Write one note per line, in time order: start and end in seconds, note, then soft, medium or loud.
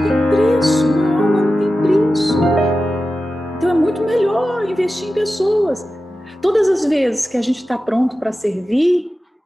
0.00 2.28 F2 medium
0.00 0.60 D#3 soft
0.00 1.17 D#5 medium
0.00 1.17 G#5 medium
0.10 2.38 C4 soft
0.62 1.77 D#3 soft
1.19 2.38 G#3 soft
1.79 2.40 D#3 soft
2.29 7.20 F2 soft
2.34 7.25 C3 soft
2.40 7.30 F3 soft
2.40 7.33 F5 soft
2.45 7.36 C4 soft
2.51 7.42 G#4 soft
2.57 7.48 D#5 soft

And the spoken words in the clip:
têm preço, uma alma não tem preço. Então é muito melhor investir em pessoas. Todas as vezes que a gente está pronto para servir,